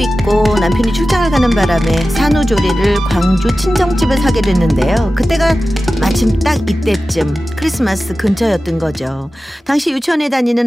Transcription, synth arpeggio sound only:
X:1
M:4/4
L:1/16
Q:"Swing 16ths" 1/4=113
K:Ddor
V:1 name="Synth arpeggio sound"
z2 A, G F A, A, E z2 A, F z2 A, G | E A, A, D z2 A, E z2 A, F E A, A, D | z2 A, E z2 A, F E A, z A, E A, F E | E A, A, D z2 A, E z2 A, F E A, A, D |
z2 A, E z2 A, F E A, A, D z2 A, E |]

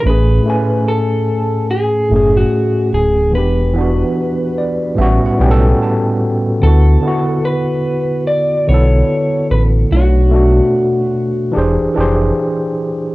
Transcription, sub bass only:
X:1
M:4/4
L:1/16
Q:"Swing 16ths" 1/4=73
K:A
V:1 name="Sub bass" clef=bass
A,,,2 z8 F,,,2 z2 D,,,2 | E,,,4 z4 A,,, B,,, B,,,2 z4 | D,,2 z8 B,,,2 z2 A,,,2 | B,,,4 z4 E,,, =F,,, F,,,2 z4 |]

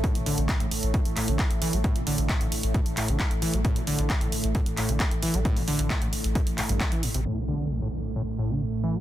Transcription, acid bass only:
X:1
M:4/4
L:1/16
Q:1/4=133
K:C
V:1 name="Acid bass" clef=bass
A,, B,, D,2 A,, A,, z2 A,, z A,, D, A,, z E, G, | A,, B,, D,2 A,, A,, z2 A,, z A,, D, A,, z E, G, | A,, B,, D,2 A,, A,, z2 A,, z A,, D, A,, z E, G, | A,, B,, D,2 A,, A,, z2 A,, z A,, G,, A, E, A,, C, |
A,, B,, D,2 A,, A,, z2 A,, z A,, D, A,, z E, G, |]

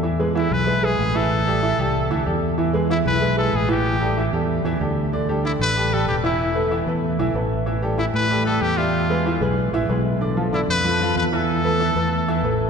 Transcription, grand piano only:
X:1
M:4/4
L:1/8
Q:1/4=189
K:Ephr
V:1 name="Grand piano"
[E,Ee] [^G,^GB] [E,Ee]2 [G,GB] [G,GB]2 [E,Ee]- | [E,Ee] [G,GA] [E,Ee] [G,GA]2 [E,Ee] [G,GA]2 | [E,Ee] [^G,^GB] [E,Ee]2 [G,GB] [G,GB]2 [E,Ee]- | [E,Ee] [G,GA] [E,Ee] [G,GA]2 [E,Ee] [G,GA]2 |
[D,Dd] [G,GA] [D,Dd]2 [G,GA] [G,GA]2 [E,Ee]- | [E,Ee] [A,AB] [E,Ee] [A,AB]2 [E,Ee] [A,AB]2 | [E,Ee] [G,GA] [E,Ee]2 [G,GA] [G,GA]2 [G,Ge]- | [G,Ge] [^G,^GB] [E,Ee] [G,GB]2 [E,Ee] [G,GB]2 |
[D,Dd] [F,FA] [D,Dd]2 [F,FA] [F,FA]2 [E,Ee]- | [E,Ee] [A,AB] [E,Ee] [A,AB]2 [E,Ee] [A,AB]2 |]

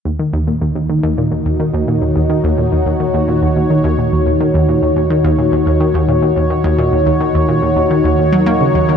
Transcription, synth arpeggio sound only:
X:1
M:4/4
L:1/16
Q:1/4=107
K:Ebm
V:1 name="Synth arpeggio sound" clef=bass
E,, E, E,, B,, E,, E,, E, E,, B,, E,, E,, E, E,, B,, E,, E,, | E, E,, B,, E,, E,, E, E,, B,, E,, E,, E, E,, B,, E,, E,, E, | E,, B,, E,, E,, E, E,, B,, E,, E,, E, E,, B,, E,, E,, E, E,, | B,, E,, E,, E, E,, B,, E,, E,, E, E,, E,, G, B, D, E,, E, |]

